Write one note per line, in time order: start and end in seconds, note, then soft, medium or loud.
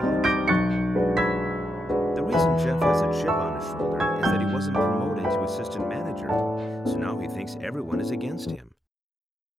0.00 0.52 C2 medium
0.00 0.03 G3 soft
0.00 0.45 G3 soft
0.00 0.03 C4 soft
0.00 0.45 C4 soft
0.00 0.04 D#4 soft
0.00 0.45 D#4 soft
0.00 0.04 D#5 medium
0.00 0.45 D#5 soft
0.00 0.51 G5 medium
0.00 0.51 A5 medium
0.00 0.52 C6 medium
0.00 0.21 D6 medium
0.00 0.51 D#6 medium
0.00 0.22 F6 medium
0.00 0.25 G6 medium
0.00 0.24 A6 medium
0.24 0.47 D6 medium
0.24 0.47 G6 medium
0.24 0.47 A#6 medium
0.24 0.48 D7 medium
0.48 0.94 B1 soft
0.48 1.15 C#6 medium
0.48 1.14 F#6 medium
0.48 1.14 A6 medium
0.48 1.18 C#7 medium
0.95 1.84 G#3 soft
0.95 1.85 D4 soft
0.95 1.85 F#4 soft
0.95 1.85 B4 soft
1.17 2.30 B5 medium
1.17 2.31 E6 medium
1.17 2.31 G#6 medium
1.17 2.34 B6 medium
1.89 2.32 G#3 soft
1.89 2.32 D4 soft
1.89 2.32 F#4 soft
1.89 2.32 B4 soft
2.32 2.80 E2 medium
2.32 2.78 B4 medium
2.32 2.78 E5 medium
2.32 2.78 G#5 soft
2.32 2.81 B5 medium
2.82 3.75 G#3 soft
2.82 3.75 D4 soft
2.82 3.76 F#4 soft
2.82 3.76 B4 soft
2.82 3.26 D5 medium
2.82 3.26 G#5 medium
2.82 3.27 B5 medium
2.82 3.30 D6 medium
3.28 3.98 E5 soft
3.28 3.98 A5 soft
3.28 3.98 C#6 soft
3.28 3.99 E6 medium
3.80 4.24 G#3 soft
3.80 4.24 D4 soft
3.80 4.24 F#4 soft
3.80 4.24 B4 soft
4.00 4.24 G#5 medium
4.00 4.24 C#6 medium
4.00 4.24 E6 medium
4.00 4.26 G#6 medium
4.23 4.76 G2 soft
4.23 4.72 G5 soft
4.23 4.73 C#6 soft
4.23 4.73 E6 soft
4.23 4.75 G6 medium
4.75 5.76 A3 soft
4.75 5.76 D4 soft
4.75 5.77 F4 soft
4.75 5.77 A4 soft
4.75 5.24 D5 soft
4.75 5.23 G5 soft
4.75 5.23 B5 soft
4.75 5.27 D6 medium
5.24 6.28 B4 soft
5.24 6.27 E5 soft
5.24 6.27 G5 soft
5.24 6.30 B5 medium
5.78 6.27 A3 soft
5.78 6.28 D4 soft
5.78 6.28 F4 soft
5.78 6.28 A4 soft
6.29 6.84 A2 soft
6.29 6.85 A4 soft
6.29 8.56 D5 soft
6.29 8.56 F#5 soft
6.29 8.56 A5 medium
6.85 7.88 B3 soft
6.85 7.88 C#4 soft
6.85 7.88 E4 soft
6.85 7.88 A4 soft
7.91 8.41 B3 soft
7.91 8.42 C#4 soft
7.91 8.42 E4 soft
7.91 8.42 A4 soft
8.46 8.56 E2 soft